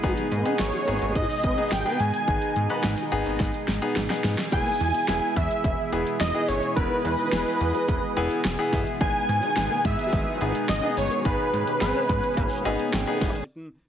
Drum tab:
CC |----------------|----------------|x---------------|----------------|
HH |xxxxxxxxxxxxxxxx|xxxxxxxxxxxxxxox|x-xxx-xxx-xxx-ox|x-xxx-xxx-xxx-ox|
SD |----o-------o---|----o---o-o-oooo|----o-------o---|----o-------o---|
BD |o-------o-o-----|o-------o-------|o-----o-o-------|o-------o-----o-|

CC |----------------|----------------|
HH |x-xxx-xxx-xxx-ox|x-xxx-xxx-xxx-ox|
SD |----o-------o---|----o-------o---|
BD |o-----o-o-------|o-----o-o-----o-|